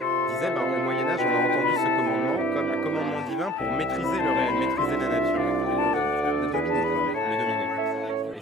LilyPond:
<<
  \new Staff \with { instrumentName = "Flute" } { \time 2/4 \key c \major \tempo 4 = 101 c'''8 e''8 f''8 g''16 a''16 | g''8 g''16 b''16 a''8 g''8 | e''8 e''8 f''16 a''16 g''16 a''16 | g''8 g''16 b''16 a''8 b''8 |
c'''8 e''8 f''8 g''16 a''16 | \key a \major fis''8 fis''8 gis''16 a''16 b''8 | a''4. r8 | }
  \new Staff \with { instrumentName = "Oboe" } { \time 2/4 \key c \major a'2 | b'4 a'4 | g'4. r8 | e''4 c''4 |
e''4 d''4 | \key a \major d''4 b'4 | cis''4. r8 | }
  \new Staff \with { instrumentName = "Clarinet" } { \time 2/4 \key c \major f'4 f'4 | f'4 e'4 | e'4 d'8 e'8 | r8 e'4 e'8 |
f'8 f'4 f'8 | \key a \major r8 a'8 gis'8 gis'8 | r8 a'8 e''8 cis''8 | }
  \new Staff \with { instrumentName = "French horn" } { \time 2/4 \key c \major f'4 c'4 | d'4 c'4 | c'4 b8 r8 | r8 c'4 c'8 |
d'8 d'4 d'8 | \key a \major r8 d'8 d'8 d'8 | r8 cis'4 cis'8 | }
  \new Staff \with { instrumentName = "Bassoon" } { \clef bass \time 2/4 \key c \major c2 | b,4 c4 | g,4. r8 | c,4 c,4 |
c,4 c,4 | \key a \major d,4 e,4 | a,4 a,4 | }
>>